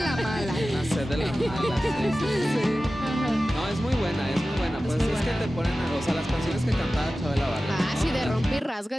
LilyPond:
<<
  \new Staff \with { instrumentName = "Lead electric guitar" } { \time 4/4 \key e \minor \tempo 4 = 139 g''4 r2 r8 d'''16 b''16 | ais''16 a''16 e''16 d''16 b'16 ais'16 a'16 e'16 d'8 d'4. | r1 | r1 |
r1 | }
  \new Staff \with { instrumentName = "Distorted electric guitar" } { \clef bass \time 4/4 \key e \minor <e, b,>8 <e, b,>8 <e, b,>8 <e, b,>8 <e, b,>8 <e, b,>8 <e, b,>8 <e, b,>8 | <d a d'>8 <d a>8 <d a>8 <d a>8 <d a>8 <d a>8 <d a>8 <d a>8 | <e, b, e>8 <e, b,>8 <g, d g>4 <d a d'>8 <e, b, e>8 <e, b,>8 <d a d'>8 | <a, e a>8 <e, b,>8 <e, b, e>4 <g, d g>8 <e, b, e>8 <e, b,>8 <b, fis b>8 |
<e, b, e>8 <e, b,>8 <g, d g>4 <d a d'>8 <e, b, e>8 <e, b,>8 <d a d'>8 | }
  \new Staff \with { instrumentName = "Distorted electric guitar" } { \clef bass \time 4/4 \key e \minor <e, b,>8 <e, b,>8 <e, b,>8 <e, b,>8 <e, b,>8 <e, b,>8 <e, b,>8 <e, b,>8 | <d a d'>8 <d a>8 <d a>8 <d a>8 <d a>8 <d a>8 <d a>8 <d a>8 | <e, b, e>8 <e, b,>8 <g, d g>4 <d a d'>8 <e, b, e>8 <e, b,>8 <d a d'>8 | <a, e a>8 <e, b,>8 <e, b, e>4 <g, d g>8 <e, b, e>8 <e, b,>8 <b, fis b>8 |
<e, b, e>8 <e, b,>8 <g, d g>4 <d a d'>8 <e, b, e>8 <e, b,>8 <d a d'>8 | }
  \new Staff \with { instrumentName = "Distorted electric guitar" } { \clef bass \time 4/4 \key e \minor r1 | r1 | <e, b, e>8 <e, b,>8 <g, d g>4 <d a d'>8 <e, b, e>8 <e, b,>8 <d a d'>8 | <a, e a>8 <e, b,>8 <e, b, e>4 <g, d g>8 <e, b, e>8 <e, b,>8 <b, fis b>8 |
<e, b, e>8 <e, b,>8 <g, d g>4 <d a d'>8 <e, b, e>8 <e, b,>8 <d a d'>8 | }
  \new Staff \with { instrumentName = "Fingered electric bass" } { \clef bass \time 4/4 \key e \minor e,,8 e,,8 d,8 e,,8 e,,8 e,,8 b,,8 e,8 | d,8 d,8 d,8 d8 d,8 d,8 d,8 d,8 | e,,8 e,,8 g,,4 d,8 e,,8 e,,8 d,8 | a,,8 e,,8 e,,4 g,,8 e,,8 e,,8 b,,8 |
e,,8 e,,8 g,,4 d,8 e,,8 e,,8 d,8 | }
  \new DrumStaff \with { instrumentName = "Drums" } \drummode { \time 4/4 cymc8 cymr8 cymr8 cymr8 <cymr sn>8 <bd cymr>16 sn16 cymr8 cymr8 | <bd cymr>8 cymr8 cymr8 cymr8 <cymr sn>8 <bd cymr>8 cymr8 cymr8 | <cymc bd>8 cymr8 <bd cymr>8 cymr8 <cymr sn>8 <bd cymr>16 sn16 cymr8 <bd cymr>8 | <bd cymr>8 cymr8 <bd cymr>8 cymr8 <cymr sn>8 <bd cymr>16 sn16 cymr8 <bd cymr>8 |
<cymc bd>8 cymr8 <bd cymr>8 cymr8 <cymr sn>8 <bd cymr>8 cymr8 <bd cymr>8 | }
>>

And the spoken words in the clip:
la mala. Una sed de la La mala, mala. sí, sí, sí. Sí. Ajá. No, es muy buena, es muy buena. Es Pues es, buena. que te ponen, o sea, las canciones que cantaba Chabela Vargas. Ah, ¿no? sí, de Las- rompe y rasga,